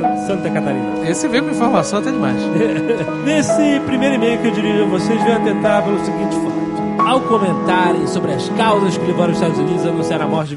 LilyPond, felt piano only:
<<
  \new Staff \with { instrumentName = "Felt piano" } { \time 4/4 \key gis \minor \tempo 4 = 69 fis''2 cis''4. dis''8 | e''2 gis''8 e''4. | cis'''2 b''2 | }
  \new Staff \with { instrumentName = "Felt piano" } { \clef bass \time 4/4 \key gis \minor gis,16 dis16 gis16 dis'16 b'16 dis'16 dis16 gis16 gis,16 dis16 gis16 dis'16 b'16 dis'16 dis16 gis16 | cis,16 gis,16 gis16 e'16 gis'16 e'16 gis,16 gis16 cis,16 gis,16 gis16 e'16 gis'16 e'16 gis,16 gis16 | e,16 b,16 gis16 e'16 fis'16 e'16 b,16 gis16 e,16 b,16 gis16 e'16 fis'16 e'16 b,16 gis16 | }
>>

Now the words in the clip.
Santa Catarina. Esse veio com informação até demais. Nesse primeiro e-mail que eu dirijo a vocês, venho atentar pelo seguinte fato. Ao comentarem sobre as causas que levaram os Estados Unidos a anunciar a morte de